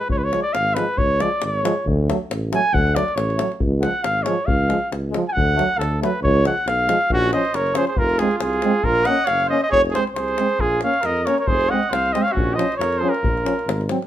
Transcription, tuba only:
0.09 0.33 C#2 medium
0.54 0.78 G#1 loud
0.97 1.21 C#2 loud
1.41 1.65 G#1 medium
1.86 2.10 D2 loud
2.29 2.53 A1 medium
2.73 2.97 D2 loud
3.16 3.40 A1 medium
3.60 3.84 C#2 loud
4.04 4.28 G#1 medium
4.48 4.72 C#2 loud
4.91 5.16 C#2 medium
5.36 5.59 D2 loud
5.77 6.02 D2 loud
6.22 6.46 C#2 loud
6.66 6.90 B1 medium
7.09 7.34 A#1 loud
7.53 7.77 F#1 medium
7.98 8.22 F1 loud
8.41 8.65 C2 medium
8.84 9.08 A#1 loud
9.28 9.52 F#1 medium
9.71 9.95 F1 loud
10.15 10.39 C2 medium
10.59 10.83 A#1 medium
11.04 11.28 F2 medium
11.47 11.71 F1 loud
11.91 12.15 C2 medium
12.35 12.59 A#1 loud
12.79 13.03 F2 medium
13.22 13.46 A#1 medium
13.66 13.90 G#1 loud

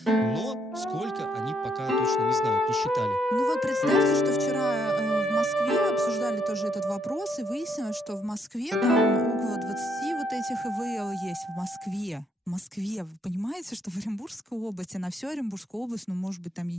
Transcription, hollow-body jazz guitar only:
0.06 3.86 A3 soft
0.06 1.88 C4 soft
1.89 3.85 C4 soft
1.89 3.85 G4 soft
3.83 8.76 D3 soft
3.88 5.67 C4 medium
3.88 5.68 G4 medium
3.95 5.69 A4 medium
5.68 8.77 C4 soft
5.68 8.78 G4 soft
5.68 8.78 A4 soft
8.72 11.96 G3 soft
8.82 12.06 B3 medium
8.90 12.14 E4 medium
8.96 12.20 A4 medium

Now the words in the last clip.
Но сколько, они пока точно не знают, не считали. Ну вот представьте, что вчера э, в Москве обсуждали тоже этот вопрос, и выяснилось, что в Москве там около 20 вот этих ИВЛ есть в Москве. Москве. Вы понимаете, что в Оренбургской области, на всю Оренбургскую область, ну, может быть, там, я